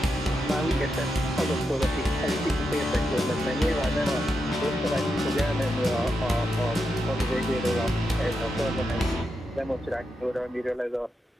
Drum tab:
CC |x-x-x-x-x-x-x-x-|x-x-x-x-x-x-x-x-|x-x-x-x---------|----------------|
RD |----------------|----------------|----------------|x-x-x-x-x-x-x-x-|
SD |----o-------o---|----o-------o---|----o---oo-oo-oo|----o-------o---|
T1 |----------------|----------------|----------------|----------------|
T2 |----------------|----------------|----------------|----------------|
FT |----------------|----------------|----------------|----------------|
BD |o-o---o---o-----|o-o---o---o-----|o-o---o---------|o-----o-o-------|

CC |----------------|x---------------|
RD |x-x-x-x-x-x-----|----------------|
SD |----o-------o---|----------------|
T1 |-------------o--|----------------|
T2 |--------------o-|----------------|
FT |---------------o|----------------|
BD |o-----o-o-------|o---------------|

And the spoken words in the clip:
már úgy értem azokhoz, akik egy kicsit érdeklődnek, mert nyilván nem a Roskavácsi fog elmenni a, a, a falu végéről a, a parlamenti demonstrációra, amiről ez a